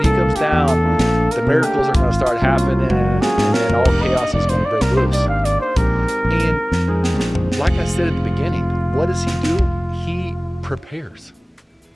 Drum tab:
CC |------------|------------|x-----------|------------|
HH |x-x-x-x-x-x-|x-x-x-------|--x-x-x-x-x-|x-x-x-------|
SD |------o-----|--------ooo-|------o-----|------o-oo-o|
T1 |------------|------o-----|------------|------------|
FT |------------|-----------o|------------|----------o-|
BD |o-----------|o-----------|o-----------|o-----------|

CC |x-----------|------------|
HH |------------|------------|
SD |----------oo|------------|
T1 |------------|------------|
FT |------------|------------|
BD |o-----------|o-----------|